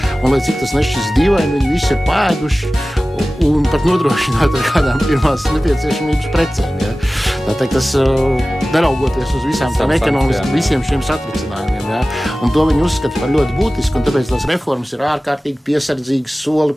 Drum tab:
HH |x-x-x-x-x-x-x-x-|x-x-x-x-x-x-x-x-|x-x-x-x-x-x-x-x-|x-x-x-x-x-x-x-x-|
SD |----o-------o---|----o-------o---|-o--o-------o-o-|----o-------o---|
BD |o------o--o---o-|o-o---o-o-o---o-|o------o--o---o-|o-o---o-o-o---o-|

HH |x-x-x-x-x-x-x-o-|x-x-x-x-x-x-x-o-|x-x-x-x-x-x-x-o-|x-x-x-x-x-x-x-x-|
SD |-o--o-------o-o-|-o--o-------o---|-o--o-------o-o-|-o--o-------o-o-|
BD |o------o--o---o-|o-o---o-o-o---o-|o------o--o---o-|o-o---o-o-o---o-|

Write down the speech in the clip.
un lai cik tas nešķis dīvaini, viņi visi ir pēduši un pat nodrošināti ar kādām pirmās nepieciešamības precēm, jā. Tā teikt, tas uh, neraugoties uz visām tām ekonomiskām, visiem šiem satricinājumiem, jā, un to viņi uzskata par ļoti būtisku, un tāpēc tās reformas ir ārkārtīgi piesardzīgas soli